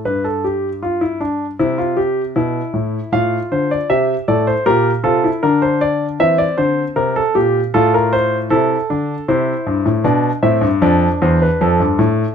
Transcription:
<<
  \new Staff \with { instrumentName = "Grand piano" } { \time 4/4 \key f \major \tempo 4 = 78 << { r1 | f''8 c''16 d''16 e''8 d''16 c''16 bes'8 a'8 bes'16 c''16 d''8 | e''16 d''16 c''8 bes'16 a'16 g'8 a'16 bes'16 c''8 a'4 | c''4 d''8 e''8 d''8 c''16 b'16 a'4 | } \\ { b'16 a'16 g'8 f'16 e'16 d'8 e'16 f'16 g'8 e'4 | f'4 g'8 a'8 g'8 f'16 e'16 d'4 | c'2 f'4 e'8 d'8 | e'4 d'8 c'8 d'2 | } >> }
  \new Staff \with { instrumentName = "Grand piano" } { \clef bass \time 4/4 \key f \major g,2 c4 b,8 a,8 | a,8 d8 c8 a,8 bes,8 c8 d4 | e8 d8 c8 bes,8 a,4 c8 d8 | c8 g,16 a,16 b,8 a,16 g,16 f,8 e,8 f,16 g,16 a,8 | }
>>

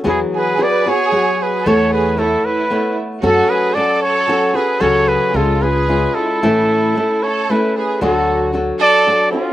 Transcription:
<<
  \new Staff \with { instrumentName = "Trumpet" } { \time 3/4 \key fis \minor \tempo 4 = 113 gis'8 b'8 d''8 cis''4 b'8 | cis''8 b'8 a'8 b'4 r8 | a'8 b'8 d''8 cis''4 b'8 | cis''8 b'8 a'8 b'4 a'8~ |
a'4. cis''8 b'8 b'8 | a'4 r8 d''4 eis'8 | }
  \new Staff \with { instrumentName = "Violin section" } { \time 3/4 \key fis \minor e'8 gis'8 b'8 gis'4 gis'8 | a'8 gis'8 e'8 e'4 r8 | fis'8 gis'8 a'8 a'4 gis'8 | a'8 gis'8 eis'8 gis'4 e'8~ |
e'4. a'8 e'8 gis'8 | fis'4 r8 a'4 cis'8 | }
  \new Staff \with { instrumentName = "Nylon-string guitar" } { \time 3/4 \key fis \minor <e fis b fis' gis'>4 <fis b fis' gis'>8 <b fis' gis'>8 <fis b fis' gis'>4 | <e a b a' cis''>4 <a b a' cis''>4 <a b a' cis''>4 | <fis cis' fis' a'>4 <fis cis' fis' a'>4 <fis cis' fis' a'>8 <cis' fis' a'>8 | <cis fis cis' fis' a'>4 <gis cis' eis' gis'>8 <cis' eis' gis'>8 <gis cis' eis' gis'>4 |
<a, e a cis' e' a'>4 <a cis' e' a'>4 <a cis' e' a'>4 | <d fis d' fis' a'>4 <fis d' fis' a'>4 <fis d' fis' a'>8 <d' fis' a'>8 | }
  \new Staff \with { instrumentName = "Upright bass" } { \clef bass \time 3/4 \key fis \minor e,8 r2 r8 | e,2 r4 | fis,8 r2 r8 | cis,4 cis,2 |
a,,8 r2 r8 | d,2 r4 | }
>>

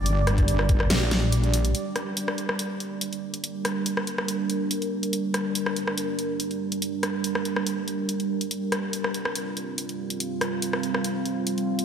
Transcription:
<<
  \new Staff \with { instrumentName = "Ambient pad" } { \time 4/4 \key g \minor \tempo 4 = 142 << { <d' d''>1 | <d' bes'>1~ | <d' bes'>1~ | <d' bes'>1~ |
<d' bes'>1 | <c' f'>1~ | <c' f'>1 | } \\ { g1 | g1~ | g1~ | g1~ |
g1~ | g1~ | g1 | } >> }
  \new Staff \with { instrumentName = "Wobble bass" } { \clef bass \time 4/4 \key g \minor g,,2 bes,,2 | r1 | r1 | r1 |
r1 | r1 | r1 | }
  \new DrumStaff \with { instrumentName = "Drums" } \drummode { \time 4/4 hh8 <hh ss>16 <hh bd>16 hh16 ss16 <hh bd>16 ss16 <hh sn>8 <hh sn>8 hh16 hh16 hho16 hh16 | hh8 <hh ss>8 hh16 ss16 hh16 ss16 hh8 hh8 hh16 hh8 hh16 | hh8 <hh ss>8 hh16 ss16 hh16 ss16 hh8 hh8 hh16 hh8 hh16 | hh8 <hh ss>8 hh16 ss16 hh16 ss16 hh8 hh8 hh16 hh8 hh16 |
hh8 <hh ss>8 hh16 ss16 hh16 ss16 hh8 hh8 hh16 hh8 hh16 | hh8 <hh ss>8 hh16 ss16 hh16 ss16 hh8 hh8 hh16 hh8 hh16 | hh8 <hh ss>8 hh16 ss16 hh16 ss16 hh8 hh8 hh16 hh8 hh16 | }
>>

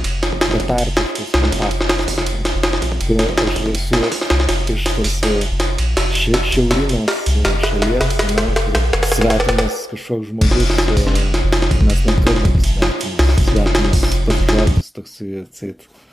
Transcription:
<<
  \new Staff \with { instrumentName = "Sub bass" } { \clef bass \time 4/4 \key c \minor \tempo 4 = 162 f,,4. f,,4~ f,,16 r8. c,8 | f,,4. f,,4~ f,,16 f,,8. bes,,8 | f,,4. f,,4~ f,,16 r8. c,8 | f,,4. f,,4~ f,,16 f,,8. bes,,8 |
f,,4. f,,4~ f,,16 r8. c,8 | f,,4. f,,4~ f,,16 f,,8. bes,,8 | f,,4. f,,8 r2 | f,,4. f,,4~ f,,16 f,,8. bes,,8 |
f,,4. f,,4~ f,,16 r8. c,8 | f,,4. f,,4~ f,,16 f,,8. bes,,8 | }
  \new DrumStaff \with { instrumentName = "Drums" } \drummode { \time 4/4 cymr8 <cymr sn>16 bd16 <cymr sn>16 sn16 <bd cymr>16 bd16 cymr8 <cymr sn>8 cymr8 <cymr sn>16 sn16 | <bd cymr>16 sn16 cymr16 sn16 <cymr sn>16 sn16 <hho bd>16 sn16 cymr8 <cymr sn>8 <cymr sn>16 sn16 <bd cymr>16 bd16 | cymr8 <cymr sn>16 bd16 <cymr sn>16 sn16 <bd cymr>16 bd16 cymr8 <cymr sn>16 sn16 <hho bd>16 sn16 <cymr sn>16 sn16 | <cymr sn>8 cymr8 <cymr sn>8 hho8 <cymr sn>8 cymr8 <cymr sn>8 cymr8 |
<cymr sn>8 cymr8 <cymr sn>8 cymr8 <cymr sn>8 cymr8 <cymr sn>8 cymr8 | <cymr sn>8 <cymr sn>8 <cymr sn>8 <cymr sn>16 cymr16 <cymr sn>16 cymr16 <cymr sn>8 <cymr sn>8 <cymr sn>8 | <cymr sn>16 <cymr sn>16 sn16 <cymr sn>16 <cymr sn>16 sn16 <cymr sn>16 <cymr sn>16 r4 r4 | <cymc bd cymr>16 sn16 cymr16 sn16 <cymr sn>16 sn16 <hho bd>16 sn16 cymr8 <cymr sn>8 <cymr sn>16 sn16 <bd cymr>16 bd16 |
cymr8 <cymr sn>16 bd16 <cymr sn>16 sn16 <bd cymr>16 bd16 cymr8 <cymr sn>8 cymr8 <cymr sn>16 sn16 | <bd cymr>16 sn16 cymr16 sn16 <cymr sn>16 sn16 <hho bd>16 sn16 cymr8 <cymr sn>8 <cymr sn>16 sn16 <bd cymr>16 bd16 | }
>>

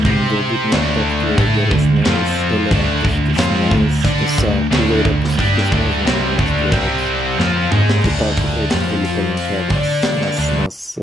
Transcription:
<<
  \new Staff \with { instrumentName = "Distorted electric guitar" } { \time 4/4 \key d \minor \tempo 4 = 90 <c' g' c''>4 <d a d'>4 <a e' a'>8 <d a>8 <f c' f'>4 | <d a d'>8 <d a>8 <f c' f'>8 <d a>8 <d' a' d''>8 <d a>8 <d a d'>8 <d a>8 | <g d' g'>8 <d a d'>8 <c g c'>8 <d a d'>8 <c g c'>4 <f c' f'>8 <aes ees' aes'>8 | <d a d'>4 <f c' f'>4. <d' a' d''>4 <d a d'>8 | }
  \new Staff \with { instrumentName = "Distorted electric guitar" } { \time 4/4 \key d \minor <c' g' c''>4 <d a d'>4 <a e' a'>8 <d a>8 <f c' f'>4 | <d a d'>8 <d a>8 <f c' f'>8 <d a>8 <d' a' d''>8 <d a>8 <d a d'>8 <d a>8 | <g d' g'>8 <d a d'>8 <c g c'>8 <d a d'>8 <c g c'>4 <f c' f'>8 <aes ees' aes'>8 | r1 | }
  \new Staff \with { instrumentName = "Overdriven electric guitar" } { \time 4/4 \key d \minor <c' g' c''>4 <d a d'>4 <a e' a'>8 <d a>8 <f c' f'>4 | <d a d'>8 <d a>8 <f c' f'>8 <d a>8 <d' a' d''>8 <d a>8 <d a d'>8 <d a>8 | <g d' g'>8 <d a d'>8 <c g c'>8 <d a d'>8 <c g c'>4 <f c' f'>8 <aes ees' aes'>8 | <d a d'>4 <f c' f'>4. <d' a' d''>4 <d a d'>8 | }
  \new Staff \with { instrumentName = "Fingered electric bass" } { \clef bass \time 4/4 \key d \minor c4 d,4 a,8 d,8 f,4 | d,8 d,8 f,8 d,8 d8 d,8 d,8 d,8 | g,8 d,8 c,8 d,8 c,4 f,8 aes,8 | d,4 f,4. d4 d,8 | }
  \new DrumStaff \with { instrumentName = "Drums" } \drummode { \time 4/4 <cymc bd>4 <cymc sn>4 <cymc bd>8 bd8 <cymc sn>4 | <cymc bd>8 bd8 <cymc sn>8 bd8 <cymc bd>8 bd8 <cymc sn>8 bd16 sn16 | <cymc bd>16 sn16 bd8 <cymc sn>8 bd8 <cymc bd>4 sn8 toml16 sn16 | <cymc bd>8 <hho bd>8 <hho sn>8 hho8 hho8 <hho bd>8 <hho sn>16 sn16 hho8 | }
>>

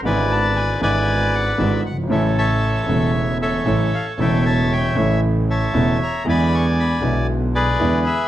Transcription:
<<
  \new Staff \with { instrumentName = "Bandoneon" } { \time 4/4 \key a \phrygian \tempo 4 = 116 << { gis''8 a''8 gis''8 gis''4 fis''8 e''8 fis''8 | e''8 a''4 r4 e''4 f''8 | g''8 a''8 g''8 r4 a''4 bes''8 | b''8 cis'''8 b''8 r4 d''4 e''8 | } \\ { <b' d''>4. <b' d''>2 r8 | <a' cis''>8 <cis'' e''>2 <a' cis''>4. | <cis'' e''>2 r8 <cis'' e''>4. | <d'' gis''>2 r8 <gis' b'>4. | } >> }
  \new Staff \with { instrumentName = "Grand piano" } { \clef bass \time 4/4 \key a \phrygian <gis,, gis, d gis b e'>4. <gis,, gis, d gis b e'>4. <gis,, gis, d gis b e'>8 r32 fis,,32 g,,32 gis,,32 | <a,, a, cis e a e'>4. <e,, e, cis e a e'>4. <a,, a, cis e a e'>8 r8 | <e,, e, cis e a e'>4. <a,, a, cis e a e'>4. <e,, e, cis e a e'>8 r8 | <e, d e gis b e'>4. <b,, b, d gis b e'>4. <e, d e gis b e'>8 r8 | }
  \new Staff \with { instrumentName = "Double bass" } { \clef bass \time 4/4 \key a \phrygian gis,,4. gis,,4. gis,,8 g,,8 | a,,4. e,,4. a,,8 r8 | e,,4. a,,4. e,,8 r8 | e,4. b,,4. e,8 r8 | }
>>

